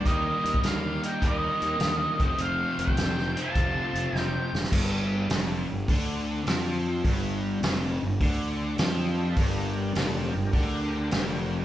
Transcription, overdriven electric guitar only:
X:1
M:4/4
L:1/8
Q:"Swing" 1/4=103
K:Gm
V:1 name="Overdriven electric guitar" clef=bass
[E,G,B,E]4 [E,G,B,E]3 [F,,C,F,A,C]- | [F,,C,F,A,C]3 [F,,C,F,A,C]4 z | G,,2 F,, G,, D,2 F,2 | G,,2 F,, G,, D,2 F,2 |
G,,2 F,, G,, D,2 F,,2 |]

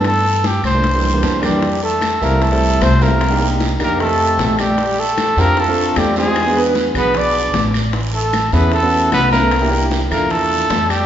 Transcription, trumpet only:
X:1
M:4/4
L:1/8
Q:1/4=152
K:C
V:1 name="Trumpet"
A2 G c4 G- | [K:F] G A2 B A2 c B- | B2 z B A3 G- | G A2 B A2 G _A- |
_A2 z =B d3 z | z A2 =B A2 B _B- | B2 z B A3 G |]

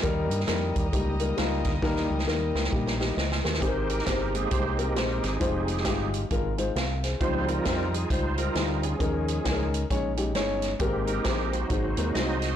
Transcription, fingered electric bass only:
X:1
M:4/4
L:1/8
Q:"Swing" 1/4=134
K:Ebmix
V:1 name="Fingered electric bass" clef=bass
E,, G,, F,, E,, D,,2 D,, =D,, | E,, D,, E,, D,, B,,,2 D,, E,, | A,,,2 G,,,2 C,,2 B,,, A,,, | F,,,2 G,,,2 A,,,2 C,,2 |
D,,2 F,,2 D,,2 =D,,2 | E,,2 D,,2 B,,,2 G,,,2 | A,,,2 B,,,2 A,,, E,, C,,2 |]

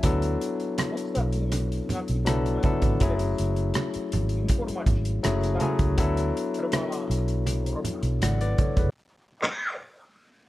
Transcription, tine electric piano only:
X:1
M:4/4
L:1/16
Q:1/4=81
K:Dlyd
V:1 name="Tine electric piano"
[F,B,DEA]6 z6 [F,B,DEA]2 [F,B,DEA]2 | [F,A,CEG]6 z6 [F,A,CEG]2 [F,A,CEG]2 | [F,B,DEA]6 z6 [df] [Bd] [Ac] [GB] |]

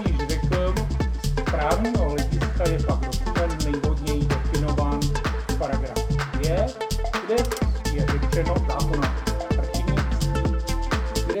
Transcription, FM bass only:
X:1
M:4/4
L:1/16
Q:"Swing 16ths" 1/4=127
K:Am
V:1 name="FM bass" clef=bass
A,,, z A,,, A,,, z A,,, G,,, C,, z2 E,,,2 z2 A,,, z | A,,, z A,,, A,,, z A,,, G,,, C,, z2 E,,,2 z2 A,,, z | A,,, z A,,, A,,, z A,,, G,,, C,, z2 E,,,2 z2 A,,, z | A,,, z A,,, A,,, z A,,, G,,, C,, z2 E,,,2 z2 A,,, z |
A,,, z A,,, A,,, z A,,, G,,, C,, z2 E,,,2 z2 A,,, z | A,,, z A,,, A,,, z A,,, G,,, C,, z2 E,,,2 z2 A,,, z |]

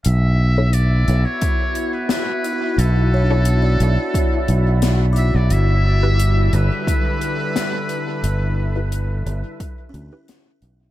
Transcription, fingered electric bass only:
X:1
M:4/4
L:1/16
Q:1/4=88
K:Bm
V:1 name="Fingered electric bass" clef=bass
B,,,6 B,,, z8 z | B,,,6 B,,, z3 B,,,4- B,,, B,,, | G,,,6 G,,, z8 z | G,,,6 G,,, z3 D,, z3 B,,,2 |]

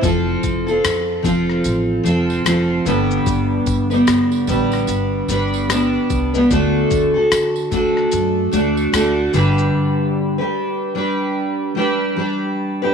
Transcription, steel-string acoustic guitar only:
X:1
M:4/4
L:1/16
Q:"Swing 16ths" 1/4=74
K:Gmix
V:1 name="Steel-string acoustic guitar"
[F,CFA]3 [CFA]3 [F,CFA]4 [F,CFA]2 [F,CFA]2 [G,,D,G,B,DB]2- | [G,,D,G,B,DB]3 [G,B,DB]3 [G,B,DB]4 [G,B,DB]2 [G,B,DB]3 [G,B,DB] | [D,A,D^FA]3 [DFA]3 [A,DFA]4 [A,DFA]2 [A,DFA]2 [G,,D,G,DGB]2- | [G,,D,G,DGB]3 [G,DGB]3 [G,DGB]4 [G,DGB]2 [G,DGB]3 [G,DGB] |]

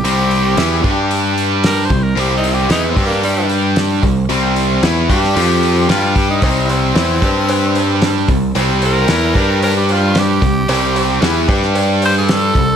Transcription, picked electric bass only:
X:1
M:4/4
L:1/8
Q:1/4=113
K:C
V:1 name="Picked electric bass" clef=bass
C,,2 E,, G,,4 C,, | C,,2 E,, G,,4 C,, | C,,2 E,, G,, F,,2 G,,2 | C,,2 E,, G,,4 C,, |
C,,2 E,, G,,4 C,, | C,,2 E,, G,,4 C,, |]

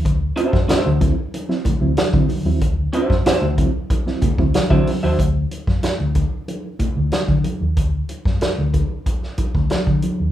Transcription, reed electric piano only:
X:1
M:4/4
L:1/16
Q:1/4=93
K:Dmix
V:1 name="Reed electric piano"
D, z [CE] z [CE] D, [F,CE] z2 [F,CE] D, [F,CE] z [F,CE] D, [F,CE] | D, z [CE] z [CE] D, [F,CE] z2 [F,CE] D, [F,CE] D, [F,CE] [CE] z | z16 | z16 |]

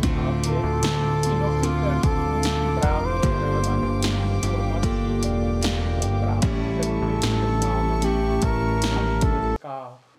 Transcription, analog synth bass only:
X:1
M:4/4
L:1/16
Q:1/4=75
K:Dm
V:1 name="Analog synth bass" clef=bass
D,,3 D,, D,,6 D,,4 F,,,2 | G,,,3 G,,,3 G,,,4 E,,,4 G,,,2 | A,,,3 A,,, A,,,6 A,,,6 |]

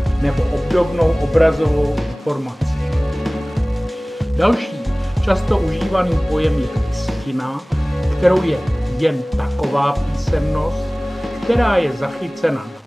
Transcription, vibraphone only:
X:1
M:4/4
L:1/16
Q:"Swing 16ths" 1/4=94
K:F#m
V:1 name="Vibraphone"
z2 B2 c B c2 B A c2 z4 | z B A4 B6 c2 z2 | z2 B2 c B c2 B A c2 z4 | z B A4 B6 c2 z2 |
c12 z4 |]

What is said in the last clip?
nebo obdobnou obrazovou informaci. Další často užívaný pojem je listina, kterou je jen taková písemnost, která je zachycena na